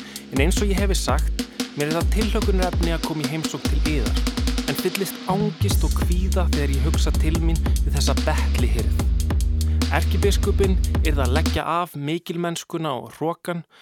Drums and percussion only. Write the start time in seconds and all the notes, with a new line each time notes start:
0.16 closed hi-hat
0.36 kick, closed hi-hat
0.57 kick, snare, closed hi-hat
0.78 kick, snare, closed hi-hat
0.98 closed hi-hat
1.09 kick
1.19 closed hi-hat
1.39 snare, closed hi-hat
1.60 snare, closed hi-hat
1.80 closed hi-hat
1.91 snare
2.01 kick, closed hi-hat
2.21 kick, snare, closed hi-hat
2.42 kick, snare, closed hi-hat
2.62 snare, closed hi-hat
2.73 kick
2.83 snare, closed hi-hat
3.03 snare, closed hi-hat
3.24 snare, closed hi-hat
3.44 snare, closed hi-hat
3.65 kick, snare, closed hi-hat
3.86 kick, snare, closed hi-hat
4.06 kick, snare, closed hi-hat
4.17 snare
4.27 snare, closed hi-hat
4.37 kick, snare
4.47 snare, closed hi-hat
4.58 snare
4.68 snare, closed hi-hat
4.78 snare
5.30 high tom
5.40 high tom
5.61 mid tom
5.71 kick, closed hi-hat, crash
5.91 closed hi-hat
6.02 kick
6.12 closed hi-hat
6.32 closed hi-hat
6.53 snare, closed hi-hat
6.74 closed hi-hat
6.94 kick, closed hi-hat
7.14 kick, closed hi-hat
7.35 kick, closed hi-hat
7.56 closed hi-hat
7.66 kick
7.76 closed hi-hat
7.97 closed hi-hat
8.07 snare
8.17 snare, closed hi-hat
8.38 snare, closed hi-hat
8.58 kick, closed hi-hat
8.79 kick, closed hi-hat
8.99 kick, closed hi-hat
9.20 closed hi-hat
9.30 kick
9.40 closed hi-hat
9.61 closed hi-hat
9.82 snare, closed hi-hat
10.02 closed hi-hat
10.23 kick, closed hi-hat
10.43 kick, closed hi-hat
10.64 kick, closed hi-hat
10.84 closed hi-hat
10.95 kick
11.05 closed hi-hat
11.25 closed hi-hat
11.36 snare
11.46 snare, closed hi-hat